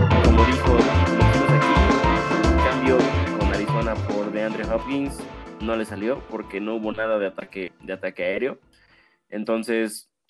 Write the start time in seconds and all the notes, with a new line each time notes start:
Already playing: B4 A5 F6
0.11 F3 B3 E4 A4, floor tom
0.23 D2 F3 A3 C4 E4 F4 C5 D5 C6 E6, muted overdriven electric guitar stroke, kick, closed hi-hat
0.38 F3 C4 E4 B4, snare, closed hi-hat
0.50 D3, muted overdriven electric guitar stroke, closed hi-hat
0.64 F2 F3 C4 E4, muted overdriven electric guitar stroke, kick, closed hi-hat
0.78 D3 F3 C4 E4 A4, snare
0.94 F2, closed hi-hat
1.06 F3 C4 E4, muted overdriven electric guitar stroke, closed hi-hat
1.20 A2 F3 C4 E4 A4, kick, closed hi-hat
1.33 D3 C4 E4, muted overdriven electric guitar stroke, closed hi-hat
1.48 D3, muted overdriven electric guitar stroke, closed hi-hat
1.61 F3 C4 E4 B4, closed hi-hat
1.75 D2 F3 C4 E4 A4, kick, snare, closed hi-hat
1.89 muted overdriven electric guitar stroke, snare
2.03 F3 C4 E4 B4, kick, closed hi-hat
2.16 D3, muted overdriven electric guitar stroke, open hi-hat
2.31 F3 C4 E4, muted overdriven electric guitar stroke, snare, closed hi-hat
2.44 D2 F3 C4 E4, muted overdriven electric guitar stroke, kick, closed hi-hat
2.58 F3 C4 E4 B4, snare, closed hi-hat
2.71 D3, muted overdriven electric guitar stroke, closed hi-hat
2.85 F2 F3 C4 E4, muted overdriven electric guitar stroke, closed hi-hat
2.99 D3 F3 C4 E4 A4, snare
3.13 F2, closed hi-hat
3.25 F3 C4 E4, muted overdriven electric guitar stroke, closed hi-hat
3.40 D2 F3 C4 E4 A4, kick, closed hi-hat
3.53 D3 C4 E4, muted overdriven electric guitar stroke, closed hi-hat
3.68 D3 F3 C4 E4 B4, closed hi-hat
3.81 C4 E4, muted overdriven electric guitar stroke, kick, closed hi-hat
3.95 G2, muted overdriven electric guitar stroke, snare, closed hi-hat
4.09 muted overdriven electric guitar stroke, snare
4.23 F3 C4 E4, muted overdriven electric guitar stroke, closed hi-hat
4.36 D3, open hi-hat
4.50 F3 C4 E4 A4, snare, closed hi-hat
4.63 G1 F3 A3 B3 E4 A4 B4 D5 F5 A5, muted overdriven electric guitar stroke, kick, closed hi-hat
4.78 F3 B3 E4 B4, snare, closed hi-hat
4.91 G2 D3, muted overdriven electric guitar stroke, closed hi-hat
5.05 A1 F3 A3 B3 E4, muted overdriven electric guitar stroke, kick, closed hi-hat
5.18 G2 D3 F3 B3 E4 A4, snare
5.33 A1
5.45 F3 A3 B3 E4, muted overdriven electric guitar stroke, closed hi-hat
5.60 D2 F3 B3 E4 A4, kick, closed hi-hat
5.73 G2 B3 E4, muted overdriven electric guitar stroke, closed hi-hat
5.87 G2 D3, muted overdriven electric guitar stroke, closed hi-hat
6.01 F3 B3 E4 B4, closed hi-hat
6.15 G1 F3 B3 E4 A4, kick, snare, closed hi-hat
6.29 muted overdriven electric guitar stroke, snare
6.43 F3 A3 B3 E4 B4, kick, closed hi-hat
6.56 G2 D3, muted overdriven electric guitar stroke, open hi-hat
6.70 F3 A3 B3 E4, muted overdriven electric guitar stroke, snare, closed hi-hat
6.81 G1 F3 A3 B3 E4 F6, muted overdriven electric guitar stroke, kick, closed hi-hat
6.97 F3 B3 E4 B4, snare, closed hi-hat
7.10 G2 D3, muted overdriven electric guitar stroke, closed hi-hat
7.25 A1 F3 A3 B3 E4, muted overdriven electric guitar stroke, closed hi-hat
7.38 G2 D3 F3 B3 E4 A4, snare
7.53 A1, closed hi-hat
7.65 F3 A3 B3 E4, muted overdriven electric guitar stroke, open hi-hat
7.80 G1 F3 B3 E4 A4, kick, closed hi-hat
7.92 G2 B3 E4, closed hi-hat
8.07 G2 D3, muted overdriven electric guitar stroke, closed hi-hat
8.20 G2 F3 B3 E4 A4, kick, closed hi-hat
8.34 G1, muted overdriven electric guitar stroke, snare, closed hi-hat
8.48 muted overdriven electric guitar stroke, snare
8.62 F1 F3 A3 B3 E4, muted overdriven electric guitar stroke, kick
8.75 G1 G2 D3, open hi-hat
8.89 F1 F3 A3 B3 E4 A4, snare, closed hi-hat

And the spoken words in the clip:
como, dijo, como dijimos aquí, el cambio con Arizona por DeAndre Hopkins no le salió porque no hubo nada de ataque, de ataque aéreo. Entonces,